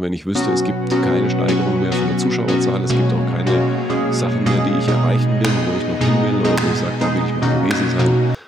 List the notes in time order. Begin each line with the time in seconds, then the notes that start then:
0.35 B2 F#3 B3 C#4 F#4 B4 F#5
0.91 F#3 B3 C#4 F#4
1.48 F#3 B3 C#4 F#4
1.91 F#3 B3 C#4 F#4
2.48 F#3 B3 C#4 F#4
2.61 A#3 G#4 C#5
2.90 B2 G#3 A#3 C#4 F#4
3.46 B2 G#3 A#3 C#4 F#4
3.89 B2 G#3 A#3 C#4 G#4
4.46 B2 G#3 A#3 C#4 G#4
4.88 B2 G#3 B3 D#4 G#4 D#5
5.44 B2 G#3 B3 D#4 G#4, finger snap
6.01 B2 G#3 B3 D#4 G#4
6.44 B2 G#3 B3 D#4 G#4
6.58 finger snap
7.01 B2 G#3 B3 D#4 G#4
7.14 B2 A#3 C#4 F#4
7.42 B2 A#3 C#4 D#4 F#4
7.71 finger snap
7.99 B2 A#3 C#4 D#4 F#4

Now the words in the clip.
wenn ich wüsste, es gibt keine Steigerung mehr von der Zuschauerzahl, es gibt auch keine Sachen mehr, die ich erreichen will, wo ich noch hin will oder wo ich sage, da will ich mal gewesen sein.